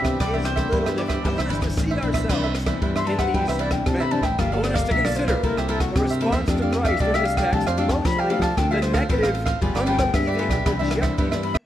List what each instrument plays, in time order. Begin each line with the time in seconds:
Already playing: nylon-string guitar G2 E3 B3 D4, flute G4
0.02 fingered electric bass C3, cavaquinho B4 C5 E5, kick, cross-stick, ride
0.20 fingered electric bass C2, nylon-string guitar C3, cavaquinho E4 B4 C5 E5, mandolin D5, kick, cross-stick, ride
0.34 nylon-string guitar E3 B3 D4, cavaquinho B4 C5 E5
0.44 mandolin C5, muted cavaquinho stroke, cross-stick, ride
0.56 cavaquinho B4 C5 E5, kick, cross-stick, ride
0.71 nylon-string guitar G2 E3 B3 D4, fingered electric bass G2, cavaquinho E4 B4 C5 E5, kick, ride
0.86 nylon-string guitar E3 B3 D4, cavaquinho B4 C5 E5, cross-stick
0.98 mandolin D5, ride
1.08 cavaquinho B4 C5 E5, kick, cross-stick, ride
1.24 fingered electric bass G2, nylon-string guitar C3 E3 B3 D4, cavaquinho E4 B4 C5 E5, mandolin C5, kick, ride
1.38 fingered electric bass C2, cavaquinho B4 C5 E5, cross-stick
1.49 fingered electric bass G1, nylon-string guitar E3 D4, cavaquinho E4 B4 C5 E5, ride
1.61 muted cavaquinho stroke, kick, cross-stick, ride
1.77 fingered electric bass A1, nylon-string guitar G2, kick, cross-stick, ride
1.91 cavaquinho B4 C5 E5
2.02 fingered electric bass B1, nylon-string guitar E3 B3 D4, cavaquinho E4 B4 C5 E5, ride
2.14 cavaquinho B4 C5 E5, kick, cross-stick, ride
2.29 fingered electric bass C2, nylon-string guitar C3 E3 B3 D4, cavaquinho E4 B4 C5 E5, kick, cross-stick, crash
2.43 cavaquinho B4 C5 E5
2.55 muted cavaquinho stroke, cross-stick, ride
2.66 nylon-string guitar E3 B3 D4, cavaquinho B4 C5 E5, kick, cross-stick, ride
2.82 nylon-string guitar G2, fingered electric bass G2, cavaquinho E4 B4 C5 E5, kick, ride
2.96 cavaquinho B4 C5 E5, flute C6, cross-stick
3.06 nylon-string guitar E3 B3 D4, flute A5, ride
3.19 cavaquinho B4 C5 E5, flute F#5, kick, cross-stick, ride
3.34 fingered electric bass G2, nylon-string guitar C3 E3 B3 D4, cavaquinho E4 B4 C5 E5, flute G5, kick, ride
3.48 fingered electric bass C2, flute B4, cavaquinho B4 C5 E5, cross-stick
3.59 cavaquinho E4 B4 C5 E5, flute D5, ride
3.71 nylon-string guitar E3 B3 D4, flute G5, muted cavaquinho stroke, kick, cross-stick, ride
3.86 nylon-string guitar G2, fingered electric bass C3, flute A5, kick, cross-stick, ride
4.00 cavaquinho B4 C5 E5, flute B5
4.11 nylon-string guitar E3 B3 D4, cavaquinho E4 B4 C5 E5, flute A5, ride
4.21 fingered electric bass A1, cavaquinho B4 C5 E5, flute G5, kick, cross-stick, ride
4.38 fingered electric bass G1, nylon-string guitar G3 A#3 F4 A4, cavaquinho G4 A#4 D5 F5, flute F5, kick, cross-stick, ride
4.52 nylon-string guitar A#3 F4 A4, flute A4, cavaquinho A#4 D5 F5
4.63 flute D5, muted cavaquinho stroke, cross-stick, ride
4.74 cavaquinho A#4 D5 F5, flute F5, kick, cross-stick, ride
4.90 fingered electric bass B1, nylon-string guitar D3 A#3 F4 A4, cavaquinho G4 A#4 D5 F5, flute E5, kick, ride
5.04 nylon-string guitar A#3 F4 A4, cavaquinho A#4 D5 F5, flute D5, cross-stick
5.16 flute C5, ride
5.28 cavaquinho A#4 D5 F5, flute B4, kick, cross-stick, ride
5.43 fingered electric bass C2, nylon-string guitar C3 A#3 E4 A4, cavaquinho E4 A#4 C5 E5, flute A#4, kick, ride
5.57 fingered electric bass C2, flute G4, cavaquinho A#4 C5 E5, cross-stick
5.68 nylon-string guitar A#3 E4 A4, cavaquinho E4 A#4 C5 E5, flute A4, ride
5.80 flute F#4, muted cavaquinho stroke, kick, cross-stick, ride
5.96 nylon-string guitar G2, fingered electric bass C3, flute G4, kick, cross-stick, ride
6.10 cavaquinho A#4 C5 E5
6.21 nylon-string guitar A#3 E4 A4, cavaquinho E4 A#4 C5 E5, ride
6.30 fingered electric bass E2, cavaquinho A#4 C5 E5, kick, cross-stick, ride
6.48 fingered electric bass F2, nylon-string guitar F3 A3 D4 G4, cavaquinho D4 A4 D5 F5, kick, cross-stick, ride
6.62 nylon-string guitar A3 D4 G4, cavaquinho A4 D5 F5
6.73 muted cavaquinho stroke, cross-stick, ride
6.85 cavaquinho A4 D5 F5, flute E5, kick, cross-stick, ride
7.00 fingered electric bass C2, nylon-string guitar C3 A3 D4 G4, cavaquinho D4 A4 D5 F5, flute D5, kick, ride
7.14 nylon-string guitar A3 D4 G4, cavaquinho A4 D5 F5, flute E5, cross-stick
7.25 flute F5, ride
7.37 cavaquinho A4 D5 F5, flute G5, kick, cross-stick, ride
7.52 fingered electric bass C2, nylon-string guitar F3 A3 D4 G4, cavaquinho D4 A4 D5 F5, flute A5, kick, ride
7.66 fingered electric bass F2, cavaquinho A4 D5 F5, flute C5, cross-stick
7.77 nylon-string guitar A3 D4 G4, cavaquinho D4 A4 D5 F5, flute F5, ride
7.89 flute A5, muted cavaquinho stroke, kick, cross-stick, ride
8.05 nylon-string guitar C3, fingered electric bass F3, flute B5, kick, cross-stick, ride
8.18 cavaquinho A4 D5 F5, flute G5
8.30 nylon-string guitar A3 D4 G4, cavaquinho D4 A4 D5 F5, flute F5, ride
8.39 fingered electric bass F3, cavaquinho A4 D5 F5, flute A5, kick, cross-stick, ride
8.57 fingered electric bass D2, nylon-string guitar D3 C4 F4 A4, cavaquinho D4 A4 C5 F5, flute G5, kick, cross-stick, ride
8.71 nylon-string guitar C4 F4 A4, cavaquinho A4 C5 F5, flute E5
8.82 flute C5, muted cavaquinho stroke, cross-stick, ride
8.93 flute A4, cavaquinho A4 C5 F5, kick, cross-stick, ride
9.09 fingered electric bass A1, nylon-string guitar A2 C4 F4 A4, cavaquinho D4 A4 C5 F5, flute B4, kick, ride
9.23 cavaquinho A4 C5 F5, cross-stick
9.35 ride
9.46 cavaquinho A4 C5 F5, kick, cross-stick, ride
9.61 fingered electric bass G1, nylon-string guitar G3 B3 F4 G#4, cavaquinho F4 G4 B4 D5, kick, ride
9.75 fingered electric bass G1, cavaquinho G4 B4 D5, cross-stick
9.86 nylon-string guitar B3 F4 G#4, cavaquinho F4 G4 B4 D5, flute G5, ride
9.98 muted cavaquinho stroke, kick, cross-stick, ride
10.13 fingered electric bass G2, nylon-string guitar D3, flute E5, kick, cross-stick, ride
10.27 cavaquinho G4 B4 D5
10.38 nylon-string guitar B3 F4 G#4, cavaquinho F4 G4 B4 D5, ride
10.48 fingered electric bass B1, cavaquinho G4 B4 D5, kick, cross-stick, ride
10.65 fingered electric bass C2, nylon-string guitar C3 E3 B3 D4, cavaquinho E4 B4 C5 E5, kick, cross-stick, ride
10.79 nylon-string guitar E3 B3 D4, cavaquinho B4 C5 E5
10.90 muted cavaquinho stroke, cross-stick, ride
11.02 cavaquinho B4 C5 E5, kick, cross-stick, ride
11.18 nylon-string guitar G2 E3 B3 D4, fingered electric bass G2, cavaquinho E4 B4 C5 E5, kick, ride
11.31 nylon-string guitar E3 B3 D4, cavaquinho B4 C5 E5, cross-stick
11.43 flute B5, ride
11.54 cavaquinho E5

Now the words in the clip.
is little different. I want us to see ourselves in these men. I want us to consider the response to Christ in this text, mostly the negative, unbelieving, rejecting